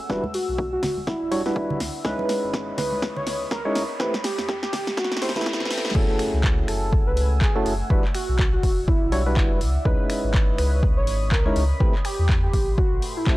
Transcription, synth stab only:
0.10 G3 D4 E4 F#4 B4
1.31 G3 D4 E4 F#4 C#5
1.46 G3 D4 E4 F#4 B4
2.05 G#3 C#4 D#4 E4 B4
3.65 G#3 C#4 D#4 E4 C#5
4.00 A3 C4 E4 G4 B4
5.22 A3 C4 E4 G4 C5
5.36 A3 C4 E4 G4 B4
5.95 A3 C#4 E4 F#4 G#4
7.55 A3 C#4 E4 F#4 A4
7.90 G3 D4 E4 F#4 B4
9.12 G3 D4 E4 F#4 C#5
9.26 G3 D4 E4 F#4 B4
9.85 G#3 C#4 D#4 E4 B4
11.46 G#3 C#4 D#4 E4 C#5
11.80 A3 C4 E4 G4 B4
13.27 A3 C4 E4 G4 A4

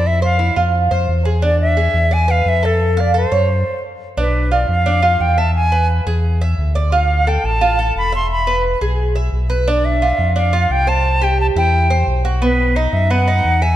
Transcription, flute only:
0.07 E5
0.24 F5
1.44 D5
1.61 E5
2.13 G#5
2.31 F5
2.49 E5
2.65 A4
3.00 D5
3.16 C5
4.19 B4
4.52 D5
4.70 F5
5.21 G5
5.38 A5
5.55 G#5
6.94 F5
7.28 G5
7.45 A5
7.98 B5
8.15 C6
8.32 B5
9.69 D5
9.85 E5
10.37 F5
10.72 G5
10.89 A5
11.23 G5
11.41 A5
11.58 G5
12.42 B4
12.76 D#5
12.93 E5
13.11 F#5
13.62 G#5

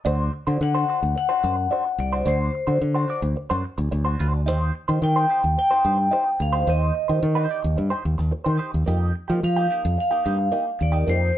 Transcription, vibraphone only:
0.63 F#5
1.18 F#5
2.00 D5
2.28 C5
5.04 G5
5.59 G5
6.42 F5
6.70 D#5
9.44 F5
10.00 F5
10.83 D5
11.10 C5

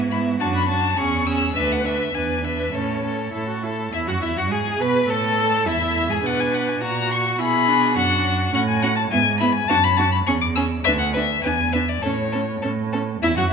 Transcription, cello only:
Already playing: G#2
0.41 F#2
0.98 E2
1.56 D2
2.14 E2
2.73 A2
3.34 A2
3.93 E2
4.08 F#2
4.22 E2
4.37 F#2
4.51 G#2
4.80 B2
5.09 A2
5.67 E2
6.10 G#2
6.24 B2
6.82 A#2
7.39 B2
7.96 F#2
8.53 A2
9.11 G#2
9.69 F#2
10.26 E2
10.84 D2
11.44 E2
12.02 A2
12.62 A2
13.21 E2
13.36 F#2

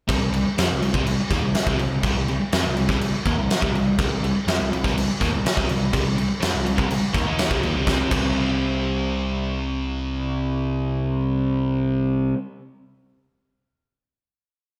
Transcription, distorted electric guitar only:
0.08 C3 G3
0.21 C3 G3
0.33 C3 G3
0.45 muted distorted electric guitar stroke
0.58 F3 C4
0.69 C3 G3
0.82 C3 G3
0.94 C3 G3
1.06 C3 G3
1.19 muted distorted electric guitar stroke
1.30 D#3 A#3
1.43 C3 G3
1.56 muted distorted electric guitar stroke
1.68 C3 G3
1.81 C3 G3
2.05 C3 G3
2.16 C3 G3
2.28 C3 G3
2.40 muted distorted electric guitar stroke
2.53 F3 C4
2.65 C3 G3
2.78 C3 G3
2.89 C3 G3
3.01 C3 G3
3.14 muted distorted electric guitar stroke
3.26 D#3 A#3
3.38 C3 G3
3.50 muted distorted electric guitar stroke
3.61 C3 G3
3.74 C3 G3
3.99 C3 G3
4.10 C3 G3
4.23 C3 G3
4.35 muted distorted electric guitar stroke
4.48 F3 C4
4.60 C3 G3
4.72 C3 G3
4.84 C3 G3
4.97 C3 G3
5.08 muted distorted electric guitar stroke
5.21 D#3 A#3
5.32 C3 G3
5.45 muted distorted electric guitar stroke
5.57 C3 G3
5.70 C3 G3
5.93 C3 G3
6.05 C3 G3
6.16 C3 G3
6.28 muted distorted electric guitar stroke
6.40 F3 C4
6.53 C3 G3
6.65 C3 G3
6.76 C3 G3
6.90 C3 G3
7.02 muted distorted electric guitar stroke
7.13 D#3 A#3
7.26 D#3 A#3 D#4
7.51 C3 G3
7.63 D#3 A#3
7.75 C3 G3
7.86 C3 G3 C4
8.10 C3 G3
8.14 C4

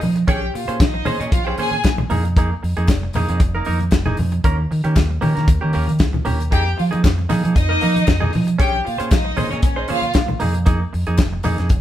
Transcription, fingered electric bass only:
0.03 F3
0.28 A#1
0.55 A#2
0.68 A#2
0.80 A#1
1.07 A#2
1.21 A#2
1.32 A#1
1.58 A#2
1.85 A#1
2.11 F2
2.64 F2
2.78 F2
2.88 F1
3.16 F2
3.29 F2
3.40 F1
3.68 F2
3.93 F1
4.19 F2
4.45 D#2
4.71 D#3
4.85 D#3
4.97 D#2
5.23 D#3
5.38 D#3
5.48 D#2
5.64 D#3
5.76 D#2
5.90 D#3
6.01 C#2
6.28 D#2
6.53 F2
6.80 F3
6.94 F3
7.05 F2
7.31 F3
7.45 F3
7.56 F2
7.83 F3
8.08 F2
8.35 F3
8.60 A#1
8.87 A#2
9.01 A#2
9.12 A#1
9.39 A#2
9.53 A#2
9.63 A#1
9.90 A#2
10.15 A#1
10.42 F2
10.94 F2
11.08 F2
11.19 F1
11.45 F2
11.59 F2
11.71 F1

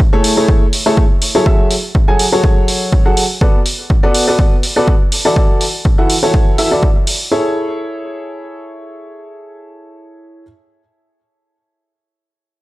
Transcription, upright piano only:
0.13 A3 E4 G#4 A4 C#5
0.37 A3 E4 G#4 A4 C#5
0.86 A3 E4 G#4 A4 C#5
1.35 F#3 E4 G#4 A4 C#5
1.46 F#3 F#4 G#4 A4 E5
2.08 F#3 F#4 G#4 A4 G#5
2.32 F#3 F#4 G#4 A4 C#5
3.06 F#3 F#4 G#4 A4 F#5
3.41 B3 F#4 A4 B4 D5
4.03 B3 F#4 A4 B4 D5
4.28 B3 F#4 A4 B4 D5
4.76 B3 F#4 A4 B4 D5
5.25 E3 E4 F#4 A4 D5
5.36 E3 E4 F#4 A4 D5
5.98 E3 E4 F#4 A4 F#5
6.23 E3 E4 F#4 A4 C#5
6.58 E3 E4 F#4 A4 E5
6.71 E3 E4 F#4 A4 D5
7.31 E4 G#4 A4 C#5

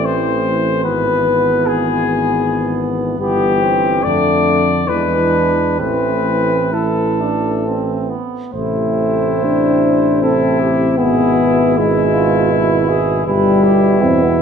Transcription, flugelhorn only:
Already playing: C4
0.84 B3
3.20 B3
3.62 C4
4.06 D4
4.88 D4
5.79 C4
6.73 E4
7.21 D4
7.65 C4
8.10 B3
8.53 C5
10.23 A4
10.60 G4
10.98 G#4
11.78 E4
12.14 F4
12.52 E4
12.89 G#4
13.27 B4
13.63 G4
14.02 E4

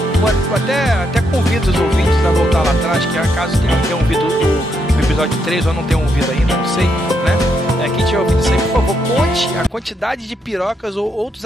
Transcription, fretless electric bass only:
0.14 F2
0.27 F1
1.16 F2
1.63 F1
1.92 D2
2.52 D2
2.64 A1
3.53 A1
3.70 C2
4.00 A1
4.89 D2
5.02 A1
5.91 A1
6.08 C2
6.38 A1
7.27 F2
7.39 F1
8.28 C2
8.46 C2
8.75 C2

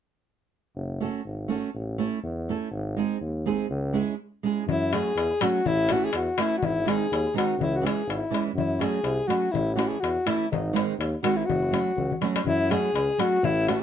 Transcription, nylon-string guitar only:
1.00 A3 C#4 F#4 A4
1.48 A3 C#4 F#4 A4
1.98 A3 C#4 E4 A4
2.49 A3 C#4 E4 A4
2.96 G#3 C4 D#4 G#4
3.46 G#3 C4 D#4 G#4
3.93 G#3 C#4 E4 G#4
4.43 G#3 C#4 E4 G#4
4.92 F#3 A3 C#4 F#4
5.41 F#3 A3 C#4 F#4
5.90 E3 A3 C#4 E4
6.38 E3 A3 C#4 E4
6.85 D#3 G#3 C4 D#4
7.34 D#3 G#3 C4 D#4
7.82 E3 G#3 C#4 E4
8.30 E3 G#3 C#4 E4
8.79 F#3 A3 C#4 F#4
9.28 F#3 A3 C#4 F#4
9.76 E3 A3 C#4 E4
10.26 E3 A3 C#4 E4
10.73 D#3 G#3 C4 D#4
11.23 D#3 G#3 C4 D#4
11.71 F#3 A3 C#4 F#4
12.21 F#3 A3 C#4 F#4
12.70 F#3 A3 C#4 F#4
13.18 F#3 A3 C#4 F#4
13.68 E3 A3 C#4 E4

